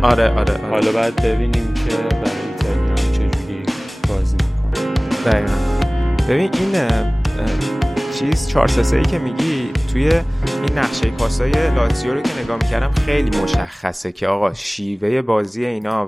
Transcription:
Already playing: C#3 F3 G#3 C4
0.08 A#1 D#3 F#3 A#3 F4, kick, closed hi-hat
0.12 C#4
0.47 F#4, kick, closed hi-hat
0.82 snare, closed hi-hat
1.03 closed hi-hat
1.17 G#1 F4, kick, closed hi-hat
1.52 F#1 D#4, kick, closed hi-hat
1.75 snare
1.88 D#3 F#3 A#3, closed hi-hat
1.93 C#4
2.11 F4, kick
2.25 F#4, snare, closed hi-hat
2.58 A#1 D#3 F3 G#3, kick, closed hi-hat
2.63 B3
2.69 C4
2.97 closed hi-hat
3.33 kick, closed hi-hat
3.67 snare, closed hi-hat
3.88 closed hi-hat
4.04 A#1, kick, closed hi-hat
4.39 G#1, kick, closed hi-hat
4.72 D#3 F3 G#3, closed hi-hat
4.77 C4
4.95 kick, snare
5.11 G3 C4, snare, closed hi-hat
5.31 G#3 C#4, kick
5.44 F1 C4 F4, open hi-hat
5.68 D#4 G#4
5.79 A#1 C#3 F3 G#3 F4, kick
5.83 C4
6.18 G4, kick, closed hi-hat
6.53 snare, closed hi-hat
6.74 closed hi-hat
6.89 G#1 F4, kick, closed hi-hat
7.25 F1 D#4, kick, closed hi-hat
7.46 snare
7.59 C#3 F3 G#3, closed hi-hat
7.63 C4
7.81 F4, kick, closed hi-hat
7.96 G#4, snare, closed hi-hat
8.32 F1, kick, closed hi-hat
8.64 C#3 F3 G#3
8.68 A#1 C4, closed hi-hat
9.04 kick, closed hi-hat
9.39 snare, closed hi-hat
9.75 G#1, kick, closed hi-hat
10.11 F1, kick, closed hi-hat
10.42 C#3 F3 G#3
10.47 C4, closed hi-hat
10.67 kick, snare
10.82 snare, closed hi-hat
11.03 kick
11.19 F1, closed hi-hat
11.51 A#1 D#3 F#3 A#3 F4, kick, closed hi-hat
11.55 C#4
11.90 F#4, kick, closed hi-hat
12.24 snare, closed hi-hat
12.61 G#1 F4, kick, closed hi-hat
12.96 F#1 D#4, kick, closed hi-hat
13.32 D#3 F#3 A#3, closed hi-hat
13.36 C#4
13.54 F4, kick

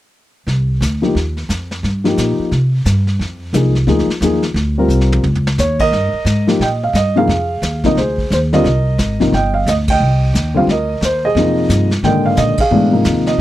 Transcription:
0.47 C2, brush sweep, snare
0.81 D2, snare, hi-hat pedal
1.02 F3 A#3 D#4 G4, snare
1.15 D#2, brush sweep, snare
1.37 snare
1.49 F2, snare, hi-hat pedal
1.71 snare
1.83 G2, brush sweep, snare
2.04 F3 A#3 D#4 G4, snare
2.17 A#2, snare, hi-hat pedal
2.39 muted upright bass stroke
2.51 C3, brush sweep, snare
2.85 G2, snare, hi-hat pedal
3.07 snare
3.19 F2, brush sweep, snare
3.53 C2 F3 A#3 D#4 G#4, snare, hi-hat pedal
3.75 snare
3.87 D2 F3 A#3 D#4 G#4, brush sweep, snare
3.99 snare
4.07 muted upright bass stroke, snare
4.21 D#2 F3 A#3 D#4 G#4, snare, hi-hat pedal
4.42 snare
4.54 D2, brush sweep, snare
4.78 G3 C4 F4 A#4
4.88 C2, hi-hat pedal
5.01 snare
5.12 high tom
5.24 C#2, floor tom
5.35 floor tom
5.47 snare
5.58 D#2 C#5, snare, hi-hat pedal
5.79 A#4 D#5, kick, crash
5.92 G2, brush sweep, snare
6.13 muted upright bass stroke
6.25 G#2, snare, hi-hat pedal
6.47 F3 A#3 D#4 G4, snare
6.59 A#2 G5, brush sweep, snare
6.64 D#5
6.83 F5
6.93 G2 D#5, snare, hi-hat pedal
7.16 C3 F3 A#3 D#4 G#4 F5
7.28 F2, brush sweep, snare
7.62 D#2, snare, hi-hat pedal
7.84 C3 F3 A#3 D#4 D#5, kick, snare
7.96 D2 G#4 C5, brush sweep, snare
8.18 kick
8.30 D#2 C5, snare, hi-hat pedal
8.53 D3 G3 C4 F4 A#4 D#5, snare
8.64 C2, brush sweep, snare
8.98 G#1, snare, hi-hat pedal
9.20 C3 F3 A#3 D#4, kick, snare
9.32 G1 D#5 G5, brush sweep, snare
9.54 F5
9.66 D2 D#5, snare, hi-hat pedal
9.88 D#5 G5, kick, ride
10.00 C2, brush sweep
10.33 D#2, snare, hi-hat pedal
10.54 D3 G3 C4 F4 F5
10.67 D2 D#5, brush sweep, snare
10.72 A#4
11.01 D#2, snare, hi-hat pedal
11.05 C5
11.25 G#4 D#5
11.35 F2 C3 F3 A#3 D#4, brush sweep, snare
11.69 G2, snare, hi-hat pedal
11.91 snare
12.03 G#2 A#2 D3 D#3 G#3 D#5 G5, brush sweep, snare
12.26 F5
12.37 A#2 D#5, snare, hi-hat pedal
12.58 G#4 F5, muted upright bass stroke, kick, ride
12.71 G#2 B2 E3 A3 D4, brush sweep
12.92 C3 F3 A#3 D#4
13.05 D#2, snare, hi-hat pedal
13.26 D#5, snare

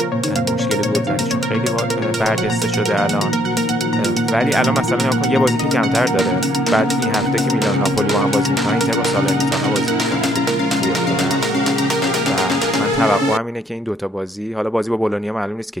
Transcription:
Already playing: A#2 C#3 F3 A#3 C4 C5 F5, riser
0.12 A#3 C#5
0.23 A#1 D#4 C#5, open hi-hat
0.28 A#5
0.36 A#3 F5, closed hi-hat
0.47 A#3 A#4, closed hi-hat
0.59 A#3 C#5
0.71 A#1 A#4, open hi-hat
0.83 A#3 C#5, closed hi-hat
0.95 A#3 C#5, closed hi-hat
1.07 D#4 F5
1.19 A#1 A#3 A#4, open hi-hat
1.31 A#3 C#5, closed hi-hat
1.43 A#4, closed hi-hat
1.55 A#3 C#5
1.66 A#1 A#3 C#5, open hi-hat
1.78 F4 F5, closed hi-hat
1.90 A#4, closed hi-hat
2.02 C#5
2.14 A#1 A#4, open hi-hat
2.26 C#5, closed hi-hat
2.38 D#3 D#4 F#4 F#5, closed hi-hat
2.50 A#3 A#5
2.62 D#1 A#3 A#4, open hi-hat
2.74 A#3 F#5, closed hi-hat
2.85 F#4 A#4, closed hi-hat
2.97 A#3 F#5
3.08 D#1 A#3 A#4 F#5, open hi-hat
3.21 F#4 F#5 A#5, closed hi-hat
3.33 A#3 A#4, closed hi-hat
3.45 F#4 F#5
3.57 A#1 A#3 A#4, open hi-hat
3.69 A#3 F#5, closed hi-hat
3.81 F#4 F#5, closed hi-hat
3.93 A#3 A#5
4.04 D#1 F4 A#4, open hi-hat
4.16 A#3 F#5, closed hi-hat
4.28 A#3 A#4, closed hi-hat
4.40 A#3 F#5
4.52 D#1 F#5, open hi-hat
4.64 A#3 A#5, closed hi-hat
4.76 A#3 A#4, closed hi-hat
4.88 F4 F#5
5.00 A#3 A#4, open hi-hat
5.12 A#3 F#5, closed hi-hat
5.24 F#5, closed hi-hat
5.36 A#3 A#5
5.47 A#3 A#5, open hi-hat
5.59 C#4 D#5, closed hi-hat
5.71 A#4, closed hi-hat
5.83 F#5
5.95 C#2 F#5, open hi-hat
6.07 A#4, closed hi-hat
6.19 C#3 C#4 A#4, snare, closed hi-hat
6.31 C#4 F#5
6.42 F#1 C#4 F#5, open hi-hat
6.54 C#4 A#5, closed hi-hat
6.66 A#4, snare, closed hi-hat
6.78 C#4 F#5
6.90 F#1 C#4 A#4, open hi-hat
7.02 A#4 F#5, closed hi-hat, mid tom
7.14 A#4, snare, closed hi-hat
7.26 C#4 F#5
7.38 C#2 C#4 F#5, open hi-hat
7.50 C#4 A#5, closed hi-hat
7.62 A#4, snare, closed hi-hat
7.74 C#4 F#5
7.85 F#1 C#4 A#4, open hi-hat
7.97 A#4 F#5, closed hi-hat
8.09 A#4, snare, closed hi-hat
8.21 C#4 F#5
8.33 F#1 C#4 F#5, open hi-hat
8.45 C#4 A#5, closed hi-hat
8.57 A#4, snare, closed hi-hat
8.69 C#4 F#5
8.81 F#1 C#4 A#4, open hi-hat
8.93 A#4 F#5, closed hi-hat, mid tom
9.04 A#4, snare, closed hi-hat
9.16 C#4 F#5
9.28 F#1 C#4 F#5, open hi-hat
9.40 C#4 A#5, closed hi-hat
9.52 A#4, snare, closed hi-hat
9.64 C#4 F#5
9.76 F#1 C#4 A#4, open hi-hat
9.88 A#4 F#5, closed hi-hat
10.00 F3 G#3 A#4, snare, closed hi-hat
10.12 C#4 F5
10.18 G#4
10.23 C#2 C#4 F5, snare, open hi-hat
10.35 C#4 A#5, closed hi-hat
10.47 A#4, snare, closed hi-hat
10.59 C#4 F5
10.71 C#2 C#4 F5, snare, open hi-hat
10.83 C#4 A#5, closed hi-hat, mid tom
10.95 A#4, snare, closed hi-hat
11.07 C#4 F5
11.19 G#1 C#4 F5, snare, open hi-hat
11.31 C#4 A#5, closed hi-hat
11.42 A#4, snare, closed hi-hat
11.49 F5
11.54 C#4 F5
11.66 C#2 C#4 F5, snare, open hi-hat
11.78 C#4 A#5, closed hi-hat
11.90 A#3 A#4, snare, closed hi-hat
12.02 C#4 F5, snare
12.14 C#2 A#4, snare, open hi-hat
12.26 C#4 F5, snare, closed hi-hat
12.38 A#4, snare, closed hi-hat
12.50 C#4 F5, snare
12.61 C#2 A#4, snare, mid tom, open hi-hat
12.74 C#4 F5, snare, closed hi-hat, mid tom
12.85 A#4
12.97 C#4
13.09 A#4
13.21 C#4
13.33 A#4

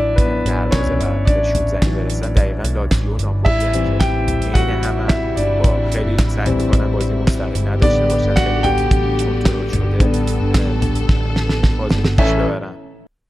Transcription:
Already playing: A1 E3 F#3 D4 E4 D5 E5
0.16 B3 B4, kick, closed hi-hat
0.45 A1, closed hi-hat
0.71 B1 C#4 C#5, kick, snare, clap, closed hi-hat
0.87 floor tom
1.00 G1, closed hi-hat
1.25 A1 D4 D5, kick, closed hi-hat
1.55 closed hi-hat, floor tom
1.81 A1 E3 F#3 D4, kick, snare, clap, closed hi-hat
2.10 closed hi-hat
2.23 closed hi-hat
2.37 kick, closed hi-hat
2.64 B1, closed hi-hat
2.91 A1, kick, snare, clap, closed hi-hat
3.18 G1, closed hi-hat
3.45 A1 C3 G3 E4 E5, kick, crash
3.60 closed hi-hat
3.73 E3 G3 C4, closed hi-hat
3.87 G1
4.00 G4 G5, kick, snare, clap, closed hi-hat
4.28 closed hi-hat, floor tom
4.42 closed hi-hat
4.54 A1 F#4 F#5, kick, closed hi-hat
4.83 closed hi-hat
5.08 E4 E5, kick, snare, clap, closed hi-hat
5.36 G1 D4 D5, closed hi-hat
5.64 A1, kick, closed hi-hat
5.92 closed hi-hat
6.05 G1
6.19 A1, kick, snare, clap, closed hi-hat
6.45 E3 G3 C4, closed hi-hat, floor tom
6.60 closed hi-hat
6.73 A1, kick, closed hi-hat
7.01 closed hi-hat
7.27 kick, snare, clap, closed hi-hat
7.55 G1, closed hi-hat
7.82 A1 D3 G3 B3 D4 G4 D5, kick, closed hi-hat
8.10 closed hi-hat
8.23 G1
8.36 A1 F#4 F#5, kick, snare, clap, closed hi-hat
8.63 D3 G3 B3 G4 G5, closed hi-hat, floor tom
8.78 closed hi-hat
8.91 A1, kick, closed hi-hat
9.19 closed hi-hat
9.46 kick, snare, clap, closed hi-hat
9.73 G1, closed hi-hat, floor tom
10.00 A1 D3 G3 B3 A4, kick, closed hi-hat
10.14 closed hi-hat
10.27 closed hi-hat
10.41 G1
10.55 A1, kick, snare, clap, closed hi-hat
10.82 closed hi-hat, floor tom
10.95 closed hi-hat
11.09 A1, kick, snare
11.36 snare
11.49 snare
11.63 kick, snare
11.91 G1, snare
12.04 snare
12.18 A1 E3 C#4 E4 A4 E5, kick, crash

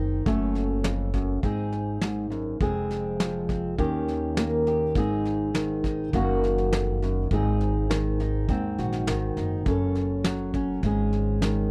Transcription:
Already playing: F#1 D#3 C4 D#4 G#4
0.26 F#1 F#2 A3 C#4 A4, kick, snare
0.55 snare
0.84 F2, snare
1.14 F#2, kick, snare
1.43 G#1 G#2 C4 D#4 G#4, kick, snare
1.72 snare
2.01 G#2, snare
2.30 F#2, snare
2.60 F1 F2 G#3 C4 G#4, kick, snare
2.91 snare
3.20 F3, snare
3.49 C4, kick, snare
3.78 D#2 D#3 C#4 G4, kick, snare
4.08 snare
4.37 A#3, snare
4.67 G4, snare
4.95 G#1 G#2 C4 D#4 G#4, kick, snare
5.25 snare
5.54 D#3, snare
5.84 D#4, kick, snare
6.13 F#1 F#2 A#3 D#4 F#4, kick, snare
6.44 snare
6.58 snare
6.73 F2, snare
7.02 F#2, snare
7.31 G#1 G#2 C4 D#4 G#4, kick, snare
7.61 snare
7.90 D#3, snare
8.20 D#4, snare
8.49 D#2 G#2 C4, kick, snare
8.78 A#1 F#4, snare
8.92 snare
9.07 G#1 D#3, snare
9.37 F#1 D#4, snare
9.66 F#1 F#2 C#4 A4, kick, snare
9.95 snare
10.24 F#3, snare
10.54 C#4, kick, snare
10.83 G#1 G#2 G#3 C#4 G#4, kick, snare
11.13 snare
11.42 D#3, snare

